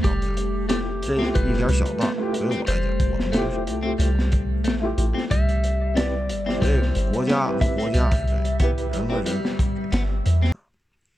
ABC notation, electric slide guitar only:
X:1
M:4/4
L:1/8
Q:1/4=91
K:Flyd
V:1 name="Electric slide guitar"
G2 G2 B4 | c3 z4 z | e2 d2 c2 z e- | e2 z6 |]